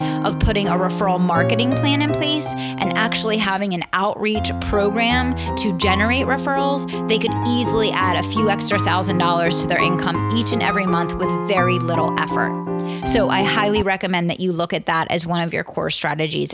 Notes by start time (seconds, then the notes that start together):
Already playing: D#3 C4 D#4 G5
0.29 D#3
0.64 F3 D4 G#4
1.00 F3
1.35 A#2 C#4 G4 C#5
1.71 A#2 D#5
2.08 C3 C4 G4 E5
2.46 C3 G5
2.83 F3 C4 F4 F5
4.35 F2 F5
4.73 F3 C4 G#4 G5
5.09 E2 G#5
5.46 G3 C4 G4 A#5
5.82 F2 C6
5.89 C#6
5.96 C6
6.20 F3 C4 G#4
6.56 F3 C4 G#4
6.92 F3 C4 G#4
7.27 G#2 G#5
7.36 A#5
7.42 G#5
7.65 D#3 C4 G#4 A#5
8.00 G2 C6
8.36 D#3 A#3 A#4 C#6
8.72 G#2 D#6
9.09 D#3 C4 G#4
9.45 D#3 C4 G#4
9.79 D#3 C4 G#4 C#6
10.14 G#2 C6
10.51 F3 F4 G#4
10.69 D#6
10.87 F3 F4 G#4 D6
11.22 F3 F4 G#4 C6
11.57 B2 D6
11.94 F3 D4 G4 B5
12.29 F3 D4 G4 B5
12.66 F3 D4 G4
13.02 C3 G5
13.38 D#3 C4 G4 G#5
13.75 F2 A#5